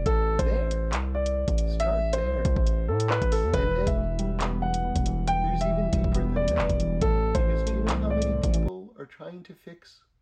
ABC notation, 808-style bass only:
X:1
M:4/4
L:1/16
Q:1/4=138
K:Ador
V:1 name="808-style bass" clef=bass
A,,,3 A,,,4- A,,, C,,4- C,, A,,,3- | A,,,4 C,, A,,, C,, A,,,3 A,,3 A,,,2 E,, | E,,,3 E,,,8- E,,,2 E,,,3- | E,,,6 E,,, E,,,4 E,, E,,, E,,,3 |
A,,,3 A,,,4- A,,, C,,4- C,, A,,,3 |]